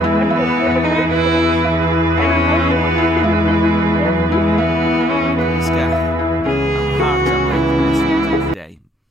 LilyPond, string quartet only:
\new Staff \with { instrumentName = "String quartet" } { \time 4/4 \key e \major \tempo 4 = 112 <e e' gis' b'>1~ | <e e' gis' b'>1~ | <e e' gis' b'>1 | <cis e gis b>1 | }